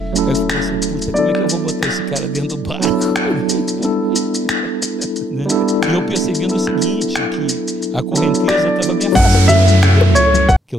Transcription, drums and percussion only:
0.16 shaker medium
0.35 shaker soft
0.50 finger snap loud
0.50 shaker soft
0.82 shaker medium
1.02 shaker soft
1.16 shaker soft
1.35 finger snap soft
1.49 shaker medium
1.68 shaker soft
1.83 finger snap loud
1.83 shaker soft
2.16 shaker medium
2.35 shaker soft
2.50 shaker soft
2.82 shaker medium
3.01 shaker soft
3.16 finger snap medium
3.16 shaker soft
3.49 shaker medium
3.68 shaker soft
3.82 shaker soft
4.16 shaker medium
4.34 shaker soft
4.49 finger snap medium
4.49 shaker soft
4.82 shaker medium
5.01 shaker soft
5.16 shaker soft
5.50 shaker medium
5.68 shaker soft
5.83 finger snap medium
5.83 shaker soft
6.16 shaker medium
6.35 shaker soft
6.49 shaker soft
6.67 finger snap soft
6.82 shaker medium
7.01 shaker soft
7.16 finger snap medium
7.16 shaker soft
7.49 shaker medium
7.68 shaker soft
7.82 shaker soft
8.16 shaker medium
8.34 shaker soft
8.49 finger snap medium
8.49 shaker soft
8.82 shaker medium
9.01 shaker soft
9.15 kick loud
9.15 high conga medium
9.15 shaker soft
9.35 high bongo medium
9.49 low conga medium
9.49 shaker medium
9.67 high conga medium
9.67 shaker soft
9.83 finger snap loud
9.83 shaker soft
10.01 high bongo medium
10.16 shaker medium
10.34 high conga medium
10.34 shaker soft
10.49 kick loud
10.49 high bongo medium
10.49 shaker soft

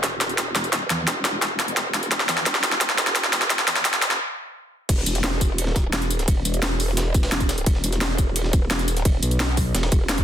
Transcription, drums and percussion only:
0.03 kick loud
0.03 snare medium
0.03 closed hi-hat medium
0.21 snare medium
0.21 closed hi-hat medium
0.21 tambourine medium
0.29 closed hi-hat soft
0.38 kick loud
0.38 snare medium
0.38 closed hi-hat medium
0.55 snare medium
0.55 closed hi-hat medium
0.55 tambourine medium
0.64 closed hi-hat soft
0.64 tambourine soft
0.73 kick loud
0.73 snare medium
0.73 closed hi-hat medium
0.90 snare medium
0.90 closed hi-hat medium
0.90 tambourine medium
1.07 kick loud
1.07 snare medium
1.07 closed hi-hat medium
1.25 snare medium
1.25 closed hi-hat medium
1.25 tambourine medium
1.42 kick loud
1.42 snare medium
1.42 closed hi-hat medium
1.59 snare medium
1.59 closed hi-hat medium
1.59 tambourine medium
1.68 closed hi-hat soft
1.77 kick loud
1.77 snare medium
1.77 closed hi-hat medium
1.94 snare medium
1.94 closed hi-hat medium
1.94 tambourine medium
2.03 closed hi-hat soft
2.03 tambourine soft
2.11 kick loud
2.11 snare medium
2.11 closed hi-hat medium
2.20 snare medium
2.29 snare medium
2.29 closed hi-hat medium
2.29 tambourine medium
2.37 snare medium
2.46 kick loud
2.46 snare loud
2.46 closed hi-hat medium
2.55 snare medium
2.63 snare loud
2.63 closed hi-hat medium
2.63 tambourine medium
2.72 snare medium
2.81 kick loud
2.81 snare loud
2.81 closed hi-hat medium
2.90 snare medium
2.98 snare loud
2.98 closed hi-hat medium
2.98 tambourine medium
3.07 snare medium
3.07 closed hi-hat soft
3.15 kick loud
3.15 snare loud
3.15 closed hi-hat medium
3.24 snare medium
3.33 snare loud
3.33 closed hi-hat medium
3.33 tambourine medium
3.42 snare medium
3.42 closed hi-hat soft
3.42 tambourine soft
3.50 kick loud
3.50 snare loud
3.50 closed hi-hat medium
3.59 snare medium
3.68 snare loud
3.68 closed hi-hat medium
3.68 tambourine medium
3.76 snare medium
3.76 tambourine soft
3.85 kick loud
3.85 snare loud
3.85 closed hi-hat medium
3.94 snare medium
3.94 closed hi-hat soft
4.02 snare loud
4.02 closed hi-hat medium
4.02 tambourine medium
4.11 snare medium
4.89 kick loud
4.89 closed hi-hat loud
4.89 crash loud
4.89 ride medium
4.98 snare soft
5.06 closed hi-hat medium
5.06 ride medium
5.06 tambourine medium
5.15 snare soft
5.15 closed hi-hat soft
5.15 tambourine soft
5.24 snare loud
5.24 closed hi-hat loud
5.24 ride medium
5.32 snare soft
5.41 kick medium
5.41 closed hi-hat medium
5.41 ride medium
5.41 tambourine medium
5.58 closed hi-hat loud
5.58 ride medium
5.67 snare medium
5.76 kick loud
5.76 snare loud
5.76 closed hi-hat medium
5.76 ride medium
5.76 tambourine medium
5.93 snare loud
5.93 closed hi-hat loud
5.93 ride medium
6.02 snare soft
6.02 closed hi-hat soft
6.10 closed hi-hat medium
6.10 ride medium
6.10 tambourine medium
6.19 snare medium
6.19 closed hi-hat soft
6.19 tambourine soft
6.28 kick loud
6.28 closed hi-hat loud
6.28 ride medium
6.45 closed hi-hat medium
6.45 ride medium
6.45 tambourine medium
6.54 closed hi-hat soft
6.54 tambourine soft
6.62 snare loud
6.62 closed hi-hat loud
6.62 ride medium
6.80 open hi-hat medium
6.80 ride medium
6.80 tambourine medium
6.88 snare soft
6.97 snare loud
6.97 closed hi-hat loud
6.97 open hi-hat medium
7.14 kick loud
7.14 closed hi-hat medium
7.14 ride medium
7.14 tambourine medium
7.23 snare loud
7.23 open hi-hat medium
7.32 snare loud
7.32 closed hi-hat loud
7.40 kick medium
7.40 closed hi-hat soft
7.40 ride medium
7.49 snare loud
7.49 closed hi-hat medium
7.49 open hi-hat medium
7.49 tambourine medium
7.58 closed hi-hat soft
7.58 tambourine soft
7.66 kick loud
7.66 closed hi-hat medium
7.66 ride medium
7.75 snare soft
7.84 closed hi-hat medium
7.84 ride medium
7.84 tambourine medium
7.92 snare soft
7.92 closed hi-hat soft
7.92 tambourine soft
8.01 snare loud
8.01 closed hi-hat loud
8.01 ride medium
8.10 snare soft
8.18 kick medium
8.18 closed hi-hat medium
8.18 ride medium
8.18 tambourine medium
8.36 closed hi-hat loud
8.36 ride medium
8.45 snare medium
8.53 kick loud
8.53 closed hi-hat medium
8.53 ride medium
8.53 tambourine medium
8.70 snare loud
8.70 closed hi-hat loud
8.70 ride medium
8.79 snare soft
8.79 closed hi-hat soft
8.88 closed hi-hat medium
8.88 ride medium
8.88 tambourine medium
8.97 snare medium
8.97 closed hi-hat soft
8.97 tambourine soft
9.05 kick loud
9.05 closed hi-hat medium
9.05 ride medium
9.22 closed hi-hat medium
9.22 ride medium
9.22 tambourine medium
9.31 closed hi-hat soft
9.31 tambourine soft
9.40 snare loud
9.40 closed hi-hat medium
9.40 ride medium
9.57 kick medium
9.57 open hi-hat medium
9.57 ride medium
9.57 tambourine medium
9.75 snare loud
9.75 closed hi-hat medium
9.75 ride medium
9.83 snare loud
9.83 ride medium
9.92 kick loud
9.92 closed hi-hat medium
9.92 ride medium
9.92 tambourine medium
10.09 snare loud
10.09 closed hi-hat medium
10.09 open hi-hat medium
10.18 kick medium
10.18 closed hi-hat soft

